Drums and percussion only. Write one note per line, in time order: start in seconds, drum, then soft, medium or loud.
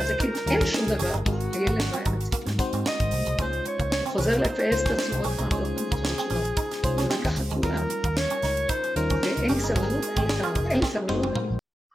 0.09 closed hi-hat medium
0.20 kick medium
0.20 closed hi-hat loud
0.35 snare soft
0.35 closed hi-hat soft
0.47 closed hi-hat medium
0.61 kick medium
0.61 snare soft
0.61 closed hi-hat medium
0.74 snare loud
0.88 closed hi-hat medium
0.99 open hi-hat medium
1.14 closed hi-hat soft
1.26 kick loud
1.26 closed hi-hat medium
1.40 closed hi-hat soft
1.53 closed hi-hat medium
1.67 kick medium
1.67 closed hi-hat soft
1.80 snare loud
1.93 closed hi-hat medium
2.05 kick medium
2.05 closed hi-hat medium
2.21 closed hi-hat soft
2.32 kick medium
2.32 closed hi-hat loud
2.47 snare soft
2.47 closed hi-hat soft
2.59 kick medium
2.59 closed hi-hat medium
2.73 closed hi-hat medium
2.86 snare loud
3.00 kick medium
3.00 closed hi-hat medium
3.11 open hi-hat medium
3.26 closed hi-hat soft
3.39 kick loud
3.39 closed hi-hat medium
3.53 closed hi-hat soft
3.65 closed hi-hat medium
3.80 kick medium
3.80 closed hi-hat soft
3.92 snare loud
4.06 closed hi-hat soft
4.18 open hi-hat medium
4.33 closed hi-hat soft
4.45 kick medium
4.45 closed hi-hat loud
4.59 closed hi-hat soft
4.72 closed hi-hat medium
4.86 kick medium
4.86 snare soft
4.86 closed hi-hat soft
4.99 snare loud
5.12 closed hi-hat medium
5.24 open hi-hat medium
5.39 closed hi-hat soft
5.51 kick loud
5.51 closed hi-hat medium
5.65 closed hi-hat soft
5.78 closed hi-hat medium
5.92 kick medium
5.92 closed hi-hat medium
6.05 snare loud
6.18 closed hi-hat soft
6.30 open hi-hat medium
6.45 closed hi-hat medium
6.57 kick medium
6.57 closed hi-hat loud
6.71 snare soft
6.71 closed hi-hat soft
6.84 kick medium
6.84 closed hi-hat medium
6.98 snare soft
6.98 closed hi-hat medium
7.11 snare loud
7.25 kick medium
7.25 closed hi-hat medium
7.36 open hi-hat medium
7.51 closed hi-hat soft
7.63 kick loud
7.63 closed hi-hat medium
7.77 closed hi-hat soft
7.90 closed hi-hat medium
8.04 kick medium
8.04 closed hi-hat medium
8.17 snare loud
8.30 closed hi-hat medium
8.42 snare soft
8.42 open hi-hat medium
8.57 closed hi-hat medium
8.69 kick medium
8.69 closed hi-hat loud
8.84 closed hi-hat soft
8.96 closed hi-hat medium
9.10 kick medium
9.10 closed hi-hat medium
9.23 snare loud
9.37 closed hi-hat medium
9.49 open hi-hat medium
9.63 closed hi-hat soft
9.76 kick loud
9.76 closed hi-hat medium
9.90 closed hi-hat soft
10.03 closed hi-hat medium
10.16 kick medium
10.16 closed hi-hat soft
10.29 snare loud
10.43 closed hi-hat medium
10.55 kick medium
10.55 closed hi-hat medium
10.70 closed hi-hat soft
10.82 kick medium
10.82 snare medium
11.09 high tom medium
11.23 high tom medium
11.35 mid tom medium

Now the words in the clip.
הזה, כאילו אין שום דבר, הילד לא היה מציק לנו. הוא חוזר לפעס את עצמו עוד פעם ועוד פעם בצורות שונות. וזה ככה כולם. ואין לי סבלנות, אין לי סבלנות, אין לי סבלנות.